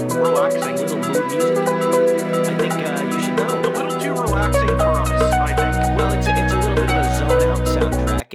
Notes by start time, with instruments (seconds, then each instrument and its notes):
Already playing: tine electric piano B2 B3 D#4 A4 C#5
0.09 tine electric piano E3 B3 F#4 G4 D#5, string section E3 G3 B3 E4, synth pluck B4, shaker
0.17 tine electric piano E5
0.25 high agogo, shaker
0.36 synth pluck C#5, shaker
0.51 shaker
0.62 high agogo, low woodblock, shaker
0.77 shaker
0.88 shaker
1.03 high agogo, shaker
1.14 synth pluck B4, shaker
1.29 shaker
1.39 tine electric piano E3 B3 F#4 G4 A#4, high agogo, shaker
1.55 synth pluck G4, shaker
1.66 synth pluck B4, low woodblock, shaker
1.81 high agogo, shaker
1.91 tine electric piano E3 B3 F#4 G4 E5, synth pluck B4, shaker
2.07 shaker
2.17 tine electric piano E3 B3 F#4 G4 D5, shaker
2.26 tine electric piano D#5
2.33 high agogo, shaker
2.44 shaker
2.59 cross-stick, shaker
2.71 high agogo, low woodblock, shaker
2.86 shaker
2.97 tine electric piano B5, shaker
3.12 high agogo, shaker
3.23 tine electric piano G5, shaker
3.38 cross-stick, shaker
3.48 tine electric piano E3 B3 F#4 G4 B4, high agogo, shaker
3.64 cross-stick, shaker
3.75 tine electric piano G5, low woodblock, shaker
3.90 high agogo, shaker
4.00 tine electric piano E3 B3 F#4 G4 D#5 E5, shaker
4.16 shaker
4.26 sub bass B1, tine electric piano B2 B3 D#4 A#4 C#5, string section F#3 D#4, shaker
4.42 high agogo, shaker
4.53 synth pluck C#5, shaker
4.68 cross-stick, shaker
4.79 synth pluck D#5, high agogo, low woodblock, shaker
4.94 shaker
5.05 synth pluck D#5, shaker
5.20 cross-stick, high agogo, shaker
5.31 synth pluck F#5, shaker
5.47 shaker
5.56 tine electric piano B2 B3 D#4 A#4 D#5, synth pluck F#5, cross-stick, high agogo, shaker
5.73 shaker
5.83 low woodblock, shaker
5.99 cross-stick, high agogo, shaker
6.09 tine electric piano B2 B3 D#4 A#4 C#5, shaker
6.25 synth pluck G#5, shaker
6.35 tine electric piano B2 B3 D#4 A#4 C#5, string section C#4, shaker
6.51 high agogo, shaker
6.62 shaker
6.77 cross-stick, shaker
6.88 synth pluck F#5, high agogo, low woodblock, shaker
7.03 shaker
7.14 shaker
7.29 synth pluck B4, high agogo, shaker
7.40 shaker
7.55 shaker
7.65 tine electric piano B2 B3 D#4 A#4 D#5, high agogo, shaker
7.81 cross-stick, shaker
7.91 sub bass B1, tine electric piano B2 B3 D#4 A4 C#5, string section A3 B3, low woodblock, shaker
8.07 high agogo, shaker
8.17 tine electric piano B2